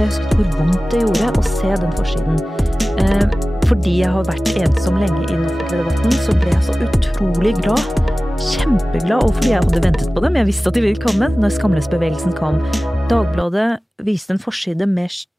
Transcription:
Already playing: 808-style bass C#2, analog synth pad C#3 C#4 E4 B4 D#5
0.11 closed hi-hat
0.31 808-style bass D#1, analog synth pad D#3 F#4 A#4, kick, closed hi-hat
0.52 closed hi-hat
0.73 closed hi-hat
0.93 closed hi-hat
1.00 closed hi-hat
1.07 closed hi-hat
1.14 snare, closed hi-hat
1.21 closed hi-hat
1.28 closed hi-hat
1.35 808-style bass D#1, kick, closed hi-hat
1.46 cross-stick
1.56 closed hi-hat
1.76 closed hi-hat
1.97 808-style bass E1, analog synth pad E3 G#4 E5, closed hi-hat
2.17 closed hi-hat
2.38 closed hi-hat
2.59 808-style bass E1, kick, closed hi-hat, open hi-hat
2.66 closed hi-hat
2.73 closed hi-hat
2.80 snare, closed hi-hat
2.90 808-style bass B1
3.00 808-style bass E1, kick, closed hi-hat
3.07 closed hi-hat
3.11 cross-stick, closed hi-hat
3.21 808-style bass E1, kick, closed hi-hat
3.32 cross-stick
3.42 closed hi-hat
3.62 808-style bass C#2, analog synth pad C#3 E4 B4 D#5, kick, closed hi-hat
3.83 closed hi-hat
4.04 closed hi-hat
4.25 closed hi-hat
4.31 closed hi-hat
4.38 closed hi-hat
4.45 snare, closed hi-hat
4.52 closed hi-hat
4.59 closed hi-hat
4.66 808-style bass C#2, kick, closed hi-hat
4.77 cross-stick
4.87 closed hi-hat
5.07 closed hi-hat
5.28 closed hi-hat
5.48 closed hi-hat
5.60 cross-stick
5.69 closed hi-hat
5.90 808-style bass C#2, closed hi-hat
5.97 closed hi-hat
6.04 closed hi-hat
6.11 snare, closed hi-hat
6.18 closed hi-hat
6.24 closed hi-hat
6.31 808-style bass C#2, kick, closed hi-hat
6.42 cross-stick
6.52 808-style bass C#2, kick, closed hi-hat
6.73 closed hi-hat
6.93 808-style bass D#1, analog synth pad D#3 C#4 F#4 A#4, kick, closed hi-hat
7.14 closed hi-hat
7.35 closed hi-hat
7.55 closed hi-hat
7.62 closed hi-hat
7.69 closed hi-hat
7.76 snare, closed hi-hat
7.83 closed hi-hat
7.90 closed hi-hat
7.97 808-style bass D#1, kick, closed hi-hat
8.08 cross-stick
8.18 closed hi-hat
8.38 closed hi-hat
8.59 808-style bass E1, analog synth pad E3 G#4 E5, closed hi-hat
8.79 closed hi-hat
9.00 closed hi-hat
9.21 808-style bass E1, kick, closed hi-hat, open hi-hat
9.28 closed hi-hat
9.35 closed hi-hat
9.42 snare, closed hi-hat
9.52 808-style bass B1
9.62 808-style bass E1, kick, closed hi-hat
9.69 closed hi-hat
9.73 cross-stick, closed hi-hat
9.83 808-style bass E1, kick, closed hi-hat
9.94 cross-stick
10.04 closed hi-hat
10.24 808-style bass C#2, analog synth pad C#3 C#4 E4 B4 D#5
11.08 snare
11.28 808-style bass C#2
12.52 808-style bass C#2
12.73 snare
12.93 808-style bass C#2
13.14 808-style bass C#2

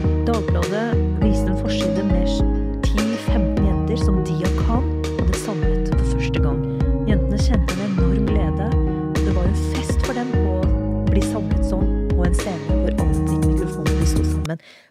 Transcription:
Already playing: nylon-string guitar D#3 D#4 F#4
0.04 808-style bass D#2, nylon-string guitar A#4
0.34 snare
0.48 808-style bass D#2, cross-stick
0.62 nylon-string guitar F#4, cross-stick, snare
0.92 808-style bass D#2, marimba F#3 D#4 A#4
1.21 808-style bass G#1, nylon-string guitar G#2, marimba G#3 D#4 C#5
1.66 marimba G#3 D#4 C#5
1.81 nylon-string guitar C#4, snare
1.95 nylon-string guitar D#4
2.10 808-style bass F#1, marimba G#3 D#4 C#5, nylon-string guitar C#4
2.39 808-style bass G#1, nylon-string guitar G#4
2.83 808-style bass G#1, cross-stick
2.97 nylon-string guitar C#4, cross-stick, snare
3.13 nylon-string guitar D#4
3.27 808-style bass A#1, marimba G#3 D#4 C#5
3.57 808-style bass D#2, nylon-string guitar D#3, marimba F#3 D#4 A#4, kick
4.01 marimba F#3 D#4 A#4, kick
4.16 nylon-string guitar F#4
4.45 808-style bass C#2, marimba F#3 D#4 A#4, nylon-string guitar D#4, cross-stick, snare
4.60 kick
4.75 808-style bass D#2, nylon-string guitar A#4
5.04 snare
5.19 808-style bass D#2, kick, cross-stick
5.33 nylon-string guitar F#4, cross-stick, snare
5.63 808-style bass F1, marimba F#3 D#4 A#4
5.92 808-style bass A#1, nylon-string guitar A#2, marimba C#3 C4 A#4, kick
6.36 marimba C#3 C4 A#4, kick
6.51 nylon-string guitar F4
6.80 808-style bass G#1, marimba C#3 C4 A#4, nylon-string guitar C#4, kick
7.10 808-style bass A#1, nylon-string guitar C5
7.39 kick
7.54 808-style bass A#1, kick, cross-stick
7.68 nylon-string guitar F4, cross-stick, snare
7.98 808-style bass A#1, marimba C#3 C4 A#4
8.27 808-style bass D#2, nylon-string guitar D#3, marimba F#3 D#4 A#4, kick
8.72 marimba F#3 D#4 A#4, kick
8.87 nylon-string guitar F#4
9.15 808-style bass C#2, marimba F#3 D#4 A#4, nylon-string guitar D#4, cross-stick, snare
9.31 kick
9.45 808-style bass D#2, nylon-string guitar A#4
9.75 snare
9.89 808-style bass D#2, kick, cross-stick
10.03 nylon-string guitar F#4, cross-stick, snare
10.33 808-style bass D#2, marimba F#3 D#4 A#4
10.63 808-style bass G#1, nylon-string guitar G#2, marimba G#3 D#4 C#5, kick
11.07 marimba G#3 D#4 C#5, kick
11.22 nylon-string guitar D#4, snare
11.51 808-style bass F#1, marimba G#3 D#4 C#5, nylon-string guitar C#4, kick
11.81 808-style bass G#1, nylon-string guitar G#4
12.10 kick
12.25 808-style bass G#1, kick, cross-stick
12.39 nylon-string guitar D#4, cross-stick, snare
12.69 808-style bass A#1, marimba G#3 D#4 C#5
12.98 808-style bass D#2, nylon-string guitar D#3, marimba F#3 D#4 A#4, kick, shaker
13.13 shaker
13.28 nylon-string guitar D#4, shaker
13.42 808-style bass C2, marimba F#3 D#4 A#4, kick, shaker
13.57 nylon-string guitar F#4, shaker
13.72 shaker
13.86 808-style bass C#2, marimba F#3 D#4 A#4, cross-stick, snare, shaker
14.01 kick, shaker
14.16 808-style bass D#2, shaker
14.30 shaker

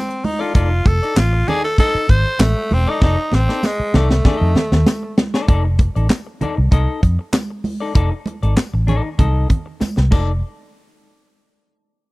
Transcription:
Already playing: tenor saxophone C4
0.09 muted clean electric guitar stroke, closed hi-hat
0.24 tenor saxophone D#4, open hi-hat, high conga
0.39 clean electric guitar D#4 A4 D5, tenor saxophone F4
0.54 fingered electric bass F1, clean electric guitar D#4 A4 D5, tenor saxophone F4, kick, closed hi-hat, muted conga
0.71 muted clean electric guitar stroke
0.85 fingered electric bass F1, tenor saxophone A4, muted clean electric guitar stroke, kick, closed hi-hat, muted conga
1.03 clean electric guitar D#4 A4 D5, closed hi-hat
1.16 fingered electric bass A1, tenor saxophone F4, snare, clap, closed hi-hat, tambourine, high conga
1.33 muted clean electric guitar stroke
1.48 clean electric guitar D#4 A4 D5, tenor saxophone G#4, closed hi-hat, muted conga, low conga
1.64 tenor saxophone A4, muted clean electric guitar stroke
1.78 clean electric guitar D#4 A4 D#5, tenor saxophone A4, kick, closed hi-hat, muted conga
1.95 muted fingered electric bass stroke
2.09 fingered electric bass G#1, tenor saxophone C5, muted clean electric guitar stroke, kick, closed hi-hat
2.26 muted clean electric guitar stroke
2.39 fingered electric bass A1, tenor saxophone A3, muted clean electric guitar stroke, snare, clap, closed hi-hat, tambourine, high conga
2.57 muted clean electric guitar stroke
2.71 fingered electric bass E1, tenor saxophone C4, open hi-hat, high conga
2.87 clean electric guitar D#4 A4 D5, tenor saxophone D#4
3.01 fingered electric bass F1, clean electric guitar D#4 A4 D5, tenor saxophone D#4, kick, snare, muted conga
3.18 muted clean electric guitar stroke
3.32 fingered electric bass A1, tenor saxophone C4, muted clean electric guitar stroke, snare, muted conga
3.49 clean electric guitar D#4 A4 D5, snare
3.63 tenor saxophone G#3, muted clean electric guitar stroke, snare, tambourine, high conga
3.80 muted fingered electric bass stroke, muted clean electric guitar stroke
3.94 fingered electric bass C2, tenor saxophone A3, clean electric guitar D#4 A4 D5, snare, muted conga, low conga
4.11 muted clean electric guitar stroke, snare
4.25 clean electric guitar D4 G#4 D5, kick, snare, muted conga, low conga
4.37 clean electric guitar D#4 A4 D#5
4.41 fingered electric bass F2
4.55 muted clean electric guitar stroke, snare, low conga
4.72 fingered electric bass D#2, muted clean electric guitar stroke, snare
4.86 muted clean electric guitar stroke, snare, tambourine, high conga
5.03 muted clean electric guitar stroke
5.18 snare, high conga
5.34 clean electric guitar D#4 A4 D5, snare
5.48 fingered electric bass F1, clean electric guitar D#4 A4 D5, kick, closed hi-hat, muted conga
5.65 muted clean electric guitar stroke
5.79 muted clean electric guitar stroke, kick, closed hi-hat, muted conga
5.95 fingered electric bass A1, clean electric guitar D#4 A4 D5, closed hi-hat
6.10 snare, clap, closed hi-hat, tambourine, high conga
6.27 muted clean electric guitar stroke
6.41 clean electric guitar D#4 A4 D5, muted fingered electric bass stroke, closed hi-hat, muted conga, low conga
6.57 fingered electric bass C2, muted clean electric guitar stroke
6.71 fingered electric bass C2, clean electric guitar D#4 A4 D#5, kick, closed hi-hat, muted conga
7.03 fingered electric bass F2, muted clean electric guitar stroke, kick, closed hi-hat
7.19 muted clean electric guitar stroke
7.33 muted clean electric guitar stroke, snare, clap, closed hi-hat, tambourine, high conga
7.50 muted clean electric guitar stroke
7.64 open hi-hat, high conga
7.80 clean electric guitar D#4 A4 D5
7.95 fingered electric bass F1, clean electric guitar D#4 A4 D5, kick, closed hi-hat, muted conga
8.12 muted clean electric guitar stroke
8.26 muted clean electric guitar stroke, closed hi-hat, muted conga
8.43 fingered electric bass G#1, clean electric guitar D#4 A4 D5, closed hi-hat
8.57 snare, clap, closed hi-hat, tambourine, high conga
8.74 fingered electric bass A1, muted clean electric guitar stroke
8.87 clean electric guitar D#4 A4 D5, closed hi-hat, muted conga, low conga
9.04 muted clean electric guitar stroke
9.19 fingered electric bass C2, clean electric guitar D#4 A4 D#5, kick, closed hi-hat, muted conga, low conga
9.50 muted clean electric guitar stroke, kick, closed hi-hat, low conga
9.66 muted clean electric guitar stroke
9.80 muted clean electric guitar stroke, muted fingered electric bass stroke, snare, tambourine, high conga
9.96 fingered electric bass C2, muted clean electric guitar stroke, snare
10.11 fingered electric bass F1, clean electric guitar D#4 A4 D5, kick, crash, tambourine, muted conga

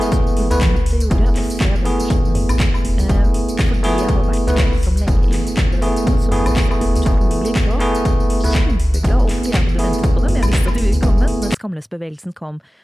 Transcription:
Already playing: tine electric piano A3 B3 E4 G#4
0.01 closed hi-hat, tambourine
0.12 kick, closed hi-hat, tambourine
0.27 tambourine
0.37 open hi-hat
0.50 fm bass C#2, tine electric piano A3 B3 E4 B4, closed hi-hat, tambourine
0.61 kick, clap, closed hi-hat, tambourine
0.76 fm bass C#2, tambourine
0.86 open hi-hat
1.00 closed hi-hat, tambourine
1.10 fm bass F#1, tine electric piano A3 B3 E4 G#4, kick, closed hi-hat, tambourine
1.26 tambourine
1.36 fm bass F#1, clap, open hi-hat
1.50 closed hi-hat, tambourine
1.60 kick, clap, closed hi-hat, tambourine
1.75 tambourine
1.84 tine electric piano A3 B3 E4 G#4, open hi-hat
2.00 closed hi-hat, tambourine
2.10 kick, closed hi-hat, tambourine
2.25 tambourine
2.35 fm bass F#2, open hi-hat
2.49 fm bass A1, closed hi-hat, tambourine, high woodblock
2.60 kick, clap, closed hi-hat, tambourine
2.74 tambourine, high woodblock
2.85 fm bass E1, open hi-hat
2.99 fm bass C#2, open hi-hat, tambourine
3.09 fm bass F#1, tine electric piano A3 B3 E4 G#4, kick, closed hi-hat, tambourine
3.24 tambourine
3.34 fm bass F#1, open hi-hat
3.48 closed hi-hat, tambourine
3.59 kick, clap, closed hi-hat, tambourine
3.74 tambourine
3.83 tine electric piano A3 B3 E4 G#4, open hi-hat
3.98 closed hi-hat, tambourine
4.09 kick, closed hi-hat, tambourine
4.23 tambourine
4.33 open hi-hat
4.47 fm bass C#2, tine electric piano A3 B3 E4 B4, closed hi-hat, tambourine
4.58 kick, clap, closed hi-hat, tambourine
4.72 fm bass C#2, tambourine
4.83 open hi-hat
4.97 closed hi-hat, tambourine
5.07 fm bass F#1, tine electric piano A3 B3 E4 G#4, kick, closed hi-hat, tambourine
5.23 tambourine
5.32 fm bass F#1, clap, open hi-hat
5.47 closed hi-hat, tambourine
5.57 kick, clap, closed hi-hat, tambourine
5.72 tambourine
5.82 tine electric piano A3 B3 E4 G#4, open hi-hat
5.96 closed hi-hat, tambourine
6.07 kick, closed hi-hat, tambourine
6.22 tambourine
6.31 fm bass F#2, tine electric piano A3 B3 E4 G#4, open hi-hat
6.46 fm bass A1, closed hi-hat, tambourine, high woodblock
6.56 kick, clap, closed hi-hat, tambourine
6.70 tine electric piano A3 B3 E4 G#4, tambourine, high woodblock
6.81 fm bass E1, open hi-hat
6.95 fm bass C#2, open hi-hat, tambourine
7.05 fm bass F#1, tine electric piano A3 B3 E4 G#4, kick, closed hi-hat, tambourine
7.21 tambourine
7.31 fm bass F#1, open hi-hat
7.45 closed hi-hat, tambourine
7.55 kick, clap, closed hi-hat, tambourine
7.70 tambourine
7.80 tine electric piano A3 B3 E4 G#4, open hi-hat
7.95 closed hi-hat, tambourine
8.05 kick, closed hi-hat, tambourine
8.20 tambourine
8.30 open hi-hat
8.44 fm bass C#2, tine electric piano A3 B3 E4 B4, closed hi-hat, tambourine
8.55 kick, clap, closed hi-hat, tambourine
8.69 fm bass C#2, tambourine
8.80 open hi-hat
8.94 closed hi-hat, tambourine
9.04 fm bass F#1, tine electric piano A3 B3 E4 G#4, kick, closed hi-hat, tambourine
9.19 tambourine
9.29 fm bass F#1, clap, open hi-hat
9.43 closed hi-hat, tambourine
9.54 kick, clap, closed hi-hat, tambourine
9.69 tambourine
9.78 tine electric piano A3 B3 E4 G#4, open hi-hat
9.93 closed hi-hat, tambourine
10.04 kick, closed hi-hat, tambourine
10.18 tambourine
10.28 fm bass F#2, open hi-hat
10.43 fm bass A1, closed hi-hat, tambourine, high woodblock
10.53 kick, clap, closed hi-hat, tambourine
10.67 tambourine, high woodblock
10.78 fm bass E1, open hi-hat
10.92 fm bass C#2, open hi-hat, tambourine
11.02 fm bass F#1, tine electric piano A3 B3 E4 G#4, kick, closed hi-hat, tambourine
11.18 tambourine
11.28 fm bass F#1, open hi-hat
11.42 closed hi-hat, tambourine

